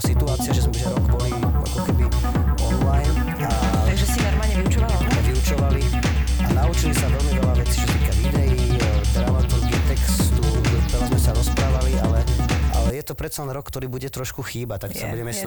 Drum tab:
CC |----------------|----------------|x---------------|----------------|
HH |--o---o---o---o-|--o---o---o---o-|xxoxxxoxxxoxxxox|xxoxxxoxxxoxxxox|
CP |----------------|----------------|----x-------x---|----x---x---x---|
SD |----------------|--------------oo|----------------|----------------|
T2 |----------------|----------------|----------oo----|-o---------o----|
BD |o---o---o---o---|o---o---o-------|o---o---o---o---|o---o---o---o---|

CC |----------------|----------------|----------------|
HH |xxoxxxoxxxoxxxox|xxoxxxoxxxoxxxox|xxoxxxoxxxo-xxox|
CP |----x-------x---|----x---x---x---|----x-------x---|
SD |----------------|----------------|----------------|
T2 |----------oo----|-o---------o----|----------oo----|
BD |o---o---o---o---|o---o---o---o---|o---o---o---o---|